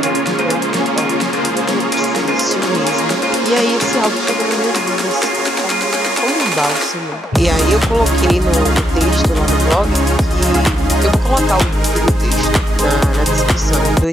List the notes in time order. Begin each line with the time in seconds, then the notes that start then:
Already playing: C#3 G#3 A#3 F4 A#4, riser
0.02 C#3 G#3 A#3 C#4 F4 G#4 C#5, open hi-hat
0.15 closed hi-hat
0.27 snare, closed hi-hat
0.38 C#3 G#3 A#3 C#4 F4 G#4 C5, closed hi-hat
0.50 open hi-hat
0.62 closed hi-hat
0.74 A#3 C#4 F4 G#4 C#5, snare, closed hi-hat
0.86 closed hi-hat
0.97 C#3 G#3 A#3 C#4 F4 G#4 C#5, open hi-hat
1.09 closed hi-hat
1.21 snare, closed hi-hat
1.32 C#3 G#3 A#3 C#4 F4 G#4 C5, closed hi-hat
1.45 open hi-hat
1.57 closed hi-hat
1.68 A#3 C#4 D#4 F4 G#4 C#5, snare, closed hi-hat
1.80 closed hi-hat
1.91 C#3 G#3 A#3 C#4 F4 G#4 C#5, open hi-hat
2.04 closed hi-hat
2.16 snare, closed hi-hat
2.27 C#3 G#3 A#3 C#4 F4 G#4 C5, closed hi-hat
2.39 open hi-hat
2.51 closed hi-hat
2.63 A#3 C#4 F4 G#4 C#5, snare, closed hi-hat
2.75 closed hi-hat
2.86 C#3 G#3 A#3 C#4 F4 G#4 C#5, open hi-hat
2.98 closed hi-hat
3.10 snare, closed hi-hat
3.21 C#3 G#3 A#3 C#4 F4 G#4 C5, closed hi-hat
3.34 open hi-hat
3.46 closed hi-hat
3.57 C#3 F#3 A#3 C#4 F4 F#4 G#4 C#5, snare, closed hi-hat
3.69 closed hi-hat
3.81 C#3 G#3 A#3 C#4 F4 G#4 C#5, snare, open hi-hat
3.93 closed hi-hat
4.05 A#3 C#4 F4 G#4 C#5, snare, closed hi-hat
4.17 closed hi-hat
4.28 C#3 G#3 A#3 C#4 F4 G#4 C#5, snare, open hi-hat
4.40 closed hi-hat
4.52 A#3 C#4 F4 G#4 C#5, snare, closed hi-hat
4.64 closed hi-hat
4.75 C#3 G#3 A#3 C#4 F4 G#4 C#5, snare, open hi-hat
4.87 closed hi-hat
4.99 A#3 C#4 F4 G#4 C#5, snare, closed hi-hat
5.11 closed hi-hat
5.22 C#3 G#3 A#3 C#4 F4 G#4 C#5, snare, open hi-hat
5.35 closed hi-hat
5.46 C#3 G#3 A#3 C#4 F4 G#4 C#5, snare, closed hi-hat, noise sweep
5.58 snare, closed hi-hat
5.69 C#3 G#3 A#3 C#4 F4 G#4 C#5, snare, open hi-hat
5.82 snare, closed hi-hat
5.93 C#3 G#3 A#3 C#4 F4 G#4 C#5, snare, closed hi-hat
6.06 snare, closed hi-hat
6.17 C#3 G#3 A#3 C#4 F4 G#4 C#5, snare, open hi-hat
6.29 snare, closed hi-hat
6.40 C#3 G#3 A#3 C#4 F4 G#4 C#5, snare, closed hi-hat
6.47 snare
6.53 snare, open hi-hat
6.59 snare
6.64 C#3 G#3 A#3 C#4 F4 G#4 C#5, snare, open hi-hat
6.70 snare
6.76 snare, closed hi-hat
6.82 snare
7.12 high tom
7.24 mid tom
7.35 C#2 C#3 F3 G#3 C#4 D#4 F4 G#4 D#5, kick, closed hi-hat, crash, impact, shaker
7.47 closed hi-hat, shaker
7.59 C#2 C#4 D#4 F4 G#4 D#5, open hi-hat, shaker
7.71 closed hi-hat, shaker
7.82 kick, clap, closed hi-hat, shaker
7.94 C#2 C#4 D#4 F4 G#4 C#5, closed hi-hat, shaker
8.06 open hi-hat, shaker
8.18 closed hi-hat, shaker
8.30 C#2 C#4 D#4 F4 G#4 D#5, kick, closed hi-hat, shaker
8.42 closed hi-hat, shaker
8.54 open hi-hat, shaker
8.65 C#2 C#4 D#4 F4 G#4 F5, closed hi-hat, shaker
8.77 kick, clap, closed hi-hat, shaker
8.89 closed hi-hat, shaker
9.01 C#2 C#4 D#4 F4 G#4 D#5, open hi-hat, shaker
9.13 closed hi-hat, shaker
9.24 C#2 C#4 D#4 F4 G#4 D#5, kick, closed hi-hat, shaker
9.36 clap, closed hi-hat, shaker
9.48 C#2 C#4 D#4 F4 G#4 D#5, open hi-hat, shaker
9.60 closed hi-hat, shaker
9.71 kick, clap, closed hi-hat, shaker
9.83 C#2 C#4 D#4 F4 G#4 C#5, closed hi-hat, shaker
9.95 open hi-hat, shaker
10.07 closed hi-hat, shaker
10.19 C#2 C#4 D#4 F4 G#4 D#5, kick, closed hi-hat, shaker
10.31 closed hi-hat, shaker
10.42 open hi-hat, shaker
10.54 C#2 C#4 D#4 F4 G#4 F5, closed hi-hat, shaker
10.66 kick, clap, closed hi-hat, shaker
10.78 closed hi-hat, shaker
10.90 C#2 C#4 D#4 F4 G#4 D#5, open hi-hat, shaker
11.02 closed hi-hat, shaker
11.13 G#1 C3 D#3 G#3 D#4 G#4 C5, kick, closed hi-hat, shaker
11.25 closed hi-hat, shaker
11.37 G#1 D#4 G#4 C5, open hi-hat, shaker
11.49 closed hi-hat, shaker
11.60 kick, clap, closed hi-hat, shaker
11.72 G#1 D#4 G#4 A#4, closed hi-hat, shaker
11.84 open hi-hat, shaker
11.96 closed hi-hat, shaker
12.08 G#1 D#4 G#4 C5, kick, closed hi-hat, shaker
12.20 closed hi-hat, shaker
12.32 open hi-hat, shaker
12.43 G#1 D#4 G#4 D#5, closed hi-hat, shaker
12.55 kick, clap, closed hi-hat, shaker
12.67 closed hi-hat, shaker
12.79 G#1 D#4 G#4 C5, open hi-hat, shaker
12.91 closed hi-hat, shaker
13.02 G#1 D#4 F4 G#4 C5, kick, closed hi-hat, shaker
13.14 clap, closed hi-hat, shaker
13.26 G#1 D#4 G#4 C5, open hi-hat, shaker
13.38 closed hi-hat, shaker
13.49 kick, clap, closed hi-hat, shaker
13.61 G#1 D#4 G#4 A#4, closed hi-hat, shaker
13.73 open hi-hat, shaker
13.85 closed hi-hat, shaker
13.97 G#1 D#4 G#4 C5, kick, closed hi-hat, shaker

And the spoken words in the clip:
minha vida, tava muito difícil mesmo. E aí esse álbum chegou na minha vida assim como um, como um bálsamo. E aí eu coloquei no, no texto lá no blog que eu vou colocar o link do texto na, na descrição do